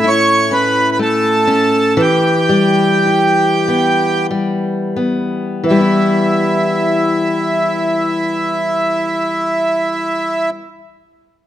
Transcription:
Already playing: A2 A3 C#4
0.04 E4 C#5
0.51 C#4 B4
0.92 B4
0.99 A3 A4
1.47 C#4
1.97 E3
2.01 G4
2.49 G3
3.07 E4
3.68 B3
4.31 G3
4.96 B3
5.64 E3 E4
5.70 G3
5.76 B3
5.81 E4

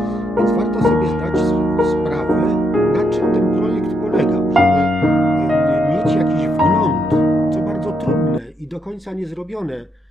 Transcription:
Already playing: A#1 G#3 A#3 F4 D5
0.37 G#3 A#3 F4 A#4
0.81 D#2 A#4
1.34 F#3 A#3 D#4
1.79 A#4
2.29 F#3 A#3 D#4
2.74 A#2 G#4
3.22 F#3 A#3 D#4
4.13 F#3 A#3 D#4
4.56 F#2 F5
5.02 D#3 A#3 D#4
5.49 D#5
6.05 D#3 A#3 D#4
6.59 F#2 A#5
7.11 D#3 A#3 D#4
8.07 D#3 A#3 D#4

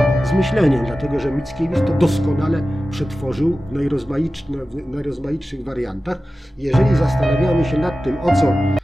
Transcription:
0.00 C2 D5
1.72 G2 C5
6.73 C2
7.23 D#5
8.28 G2 F5

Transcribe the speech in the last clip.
zmyśleniem, dlatego że Mickiewicz to doskonale przetworzył w, w najrozmaitszych wariantach. Jeżeli zastanawiamy się nad tym, o co,